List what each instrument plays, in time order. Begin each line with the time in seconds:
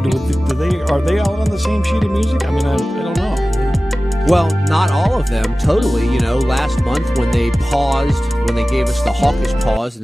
Already playing: fm electric piano G3 C4 D4 E4 A#4, analog synth pad C5 E5 A#5 D6
0.07 fm electric piano F3 C4
0.12 808-style bass D2, fm electric piano D4 E4, analog synth pad C5 D5 E5 D6, kick, closed hi-hat
0.16 fm electric piano A4
0.33 closed hi-hat
0.49 clean electric guitar D5, closed hi-hat
0.70 808-style bass D2, kick, closed hi-hat
0.87 cross-stick, closed hi-hat
1.08 closed hi-hat
1.25 808-style bass D2, kick, closed hi-hat
1.46 kick, closed hi-hat
1.63 clean electric guitar C5, closed hi-hat
1.84 closed hi-hat
2.02 808-style bass D2, kick, cross-stick
2.23 closed hi-hat
2.40 clean electric guitar A4, cross-stick, closed hi-hat
2.60 closed hi-hat
2.73 fm electric piano G3 A3
2.77 fm electric piano D4 F4, analog synth pad F5 G5 A5, closed hi-hat
2.82 fm electric piano A#3 A4
3.15 808-style bass G1, clean electric guitar G4, kick, closed hi-hat
3.37 closed hi-hat
3.53 closed hi-hat
3.74 808-style bass G1, kick, closed hi-hat
3.91 cross-stick, closed hi-hat
4.12 closed hi-hat
4.29 808-style bass G2, kick, closed hi-hat
4.50 closed hi-hat
4.67 closed hi-hat
4.88 closed hi-hat
5.05 808-style bass G1, kick, cross-stick
5.27 closed hi-hat
5.44 cross-stick, closed hi-hat
5.64 808-style bass A#1, kick, closed hi-hat
5.77 fm electric piano A#3 C4
5.81 fm electric piano D4 F4, analog synth pad A#4 D5 A5 C6, open hi-hat
5.86 fm electric piano A#4
6.19 808-style bass A#1, kick, closed hi-hat
6.41 closed hi-hat
6.57 clean electric guitar C5, closed hi-hat
6.78 808-style bass A#1, kick, closed hi-hat
6.95 cross-stick, closed hi-hat
7.16 closed hi-hat
7.33 808-style bass A#1, kick, closed hi-hat
7.54 kick, closed hi-hat
7.71 clean electric guitar A#4, closed hi-hat
7.92 closed hi-hat
8.09 808-style bass A#1, kick, cross-stick
8.31 closed hi-hat
8.48 clean electric guitar D5, cross-stick, closed hi-hat
8.68 closed hi-hat
8.86 open hi-hat
9.07 clean electric guitar F5
9.19 fm electric piano G3 C4
9.23 808-style bass F1, fm electric piano E4 F4, analog synth pad A4 E5 G5 E6, clean electric guitar C5, kick, closed hi-hat
9.28 fm electric piano A4
9.45 cross-stick, closed hi-hat
9.61 closed hi-hat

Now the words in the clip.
Do, do, they are they all on the same sheet of music? I mean, I, I don't know. You know? Well, not all of them totally. You know, last month when they paused, when they gave us the hawkish pause and